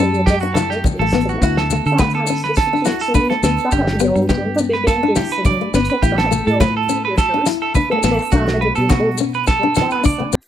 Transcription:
0.00 0.85 F#2 medium
0.00 0.23 C#4 medium
0.00 0.25 A4 medium
0.14 maracas soft
0.26 0.40 G4 medium
0.26 kick medium
0.26 snare medium
0.26 muted conga soft
0.26 maracas medium
0.41 0.54 D4 medium
0.41 0.54 F#4 medium
0.54 0.81 E4 medium
0.54 0.69 A4 medium
0.54 snare medium
0.54 high conga medium
0.54 maracas medium
0.70 0.83 G4 medium
0.70 snare soft
0.70 maracas soft
0.84 0.98 D4 medium
0.84 kick loud
0.84 high conga medium
0.84 low conga medium
0.84 maracas medium
0.99 1.36 A1 medium
0.99 1.12 A3 medium
0.99 1.27 A4 medium
1.12 1.38 B3 medium
1.12 snare medium
1.12 muted conga soft
1.12 low conga medium
1.29 1.42 F#4 medium
1.29 maracas soft
1.41 1.79 D2 loud
1.41 1.67 E4 medium
1.41 1.57 F#4 medium
1.41 kick medium
1.41 muted conga soft
1.41 maracas medium
1.57 1.85 A4 medium
1.57 snare medium
1.70 1.96 A3 medium
1.70 snare soft
1.70 high conga medium
1.70 maracas medium
1.86 2.85 D3 medium
1.86 1.99 A4 medium
1.86 maracas soft
1.98 2.25 A3 medium
1.98 2.14 B4 medium
1.98 kick medium
1.98 snare medium
1.98 high conga medium
1.98 maracas medium
2.15 2.42 A4 medium
2.27 2.54 C#4 medium
2.27 muted conga soft
2.27 maracas loud
2.44 2.57 B4 medium
2.44 snare soft
2.56 2.85 A4 medium
2.56 kick medium
2.56 snare medium
2.56 muted conga soft
2.56 maracas medium
2.73 2.84 D4 medium
2.85 3.10 E4 medium
2.85 3.00 F#4 medium
2.85 snare medium
2.85 muted conga soft
2.85 maracas medium
3.01 3.14 A4 medium
3.14 3.28 D4 medium
3.14 3.29 B4 medium
3.14 kick medium
3.14 high conga medium
3.14 maracas medium
3.30 3.42 A3 medium
3.30 3.43 A4 medium
3.30 snare soft
3.43 3.56 D2 loud
3.43 3.69 B3 medium
3.43 3.71 A4 medium
3.43 snare medium
3.43 maracas medium
3.58 maracas soft
3.71 4.10 G1 medium
3.71 3.97 D4 medium
3.71 4.00 G4 medium
3.71 kick medium
3.71 muted conga soft
3.71 maracas medium
3.87 snare medium
4.00 4.25 B3 medium
4.00 muted clean electric guitar stroke medium
4.00 maracas medium
4.15 5.15 G2 medium
4.15 muted clean electric guitar stroke medium
4.15 maracas soft
4.29 4.55 B3 medium
4.29 4.57 G4 medium
4.29 kick medium
4.29 snare medium
4.29 high conga loud
4.29 maracas medium
4.58 4.84 C#4 medium
4.58 muted conga soft
4.58 maracas loud
4.73 4.87 B4 medium
4.73 snare soft
4.87 5.15 A4 medium
4.87 kick medium
4.87 snare medium
4.87 muted conga soft
4.87 maracas medium
5.03 5.15 D4 medium
5.16 5.41 E4 medium
5.16 5.31 G4 medium
5.16 snare medium
5.16 high conga medium
5.16 low conga medium
5.16 maracas medium
5.32 5.45 B4 medium
5.45 5.58 D4 medium
5.45 5.73 D5 medium
5.45 kick medium
5.45 high conga medium
5.45 low conga medium
5.45 maracas medium
5.61 5.72 A3 medium
5.74 5.87 G1 medium
5.74 5.99 B3 medium
5.74 5.89 B4 medium
5.74 snare medium
5.74 maracas medium
5.89 6.03 B4 medium
5.89 maracas soft
6.02 6.40 A1 loud
6.02 6.27 E4 medium
6.02 6.17 G4 medium
6.02 kick medium
6.02 muted conga soft
6.02 maracas medium
6.18 6.45 A4 medium
6.18 snare medium
6.31 6.56 A3 medium
6.31 high conga medium
6.31 maracas loud
6.47 7.46 A2 medium
6.47 6.60 A4 medium
6.47 maracas soft
6.60 6.85 A3 medium
6.60 6.75 B4 medium
6.60 kick medium
6.60 snare medium
6.60 high conga medium
6.60 maracas medium
6.77 7.04 A4 medium
6.88 7.14 C#4 medium
6.88 muted conga soft
6.88 maracas medium
7.05 7.18 B4 medium
7.18 7.45 A4 medium
7.18 kick medium
7.18 snare medium
7.18 muted conga soft
7.18 maracas medium
7.34 7.45 D4 medium
7.46 7.71 E4 medium
7.46 muted clean electric guitar stroke medium
7.46 snare medium
7.46 maracas medium
7.62 7.75 A4 medium
7.74 7.89 D4 medium
7.74 7.90 B4 medium
7.74 kick medium
7.74 high conga medium
7.74 maracas medium
7.91 8.03 A3 medium
7.91 8.03 A4 medium
8.03 8.17 A1 loud
8.03 8.29 B3 medium
8.03 8.32 A4 medium
8.03 snare medium
8.03 maracas loud
8.19 maracas soft
8.32 8.70 B1 loud
8.32 8.58 D4 medium
8.32 8.60 F#4 medium
8.32 kick medium
8.32 muted conga soft
8.32 maracas medium
8.48 snare medium
8.61 8.87 A3 medium
8.61 8.75 B4 medium
8.75 9.76 B2 medium
8.75 8.89 A4 medium
8.75 maracas soft
8.89 9.16 A3 medium
8.89 9.17 F#4 medium
8.89 kick medium
8.89 snare medium
8.89 high conga medium
8.89 maracas medium
9.18 9.44 C#4 medium
9.18 muted conga soft
9.18 maracas loud
9.34 9.47 B4 medium
9.34 maracas soft
9.47 9.75 A4 medium
9.47 kick medium
9.47 snare medium
9.47 muted conga soft
9.47 maracas medium
9.63 9.75 D4 medium
9.75 10.01 E4 medium
9.75 9.91 A4 medium
9.75 snare medium
9.75 muted conga soft
9.75 high conga medium
9.75 low conga medium
9.75 maracas medium
9.91 10.05 B4 medium
9.91 maracas soft
10.03 10.17 D4 medium
10.03 10.33 D5 medium
10.03 kick medium
10.03 high conga medium
10.03 low conga medium
10.03 maracas medium
10.20 10.32 A3 medium
10.20 high conga medium

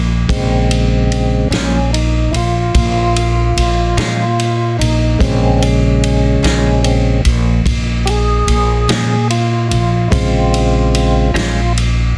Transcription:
0.00 0.25 A#1 medium
0.28 1.48 A#1 medium
0.28 1.48 C#3 medium
0.28 1.48 G#3 soft
0.28 1.48 C4 medium
0.28 kick medium
0.28 ride medium
0.71 ride medium
1.12 ride medium
1.50 2.29 A#1 medium
1.50 1.78 F3 medium
1.50 1.77 G#3 medium
1.50 1.91 C#4 medium
1.50 1.77 C#4 medium
1.50 snare medium
1.50 ride medium
1.55 1.78 A#2 medium
1.93 2.33 D#4 medium
1.93 ride medium
2.31 2.71 A#1 medium
2.31 2.36 E4 medium
2.31 ride medium
2.36 4.77 F4 medium
2.74 3.53 A#1 medium
2.74 kick medium
2.74 ride medium
3.16 ride medium
3.57 3.95 A#1 medium
3.57 ride medium
3.97 4.76 A#2 loud
3.97 4.24 A#2 medium
3.97 4.23 F3 medium
3.97 4.23 G#3 medium
3.97 4.22 C#4 medium
3.97 snare loud
3.97 ride medium
4.39 ride medium
4.79 5.17 A#1 medium
4.79 5.19 D#4 medium
4.79 ride medium
5.19 6.40 A#1 loud
5.19 6.81 C#3 soft
5.19 6.82 G#3 soft
5.19 5.58 C4 medium
5.19 5.60 C#4 medium
5.19 kick loud
5.19 ride medium
5.59 5.63 C4 medium
5.59 7.22 C#4 medium
5.59 ride medium
6.03 ride medium
6.43 7.21 A#1 loud
6.43 6.70 A#2 medium
6.43 6.69 F3 medium
6.43 6.69 G#3 medium
6.43 6.68 C#4 medium
6.43 snare loud
6.43 ride medium
6.83 7.21 C#3 soft
6.83 7.21 G#3 soft
6.83 7.22 C4 medium
6.83 ride medium
7.25 7.63 A#1 medium
7.25 ride medium
7.65 8.44 A#1 medium
7.65 kick medium
7.65 ride medium
8.05 8.10 G4 medium
8.05 9.28 G#4 medium
8.05 ride medium
8.47 8.86 A#1 medium
8.47 ride medium
8.88 9.67 A#2 medium
8.88 9.15 A#2 soft
8.88 9.15 F3 medium
8.88 9.14 G#3 medium
8.88 9.14 C#4 medium
8.88 snare loud
8.88 ride medium
9.30 9.68 F4 medium
9.30 ride medium
9.69 10.09 A#1 medium
9.69 10.10 F4 medium
9.69 ride medium
10.08 11.31 A#1 medium
10.08 11.31 C#3 soft
10.08 11.31 G#3 soft
10.08 11.31 C4 medium
10.08 10.13 E4 medium
10.12 11.73 F4 medium
10.12 kick loud
10.12 ride medium
10.54 ride medium
10.95 ride medium
11.34 12.13 A#1 medium
11.34 11.61 A#2 medium
11.34 11.60 F3 medium
11.34 11.60 G#3 medium
11.34 11.60 C#4 medium
11.34 snare loud
11.34 ride medium
11.77 ride medium

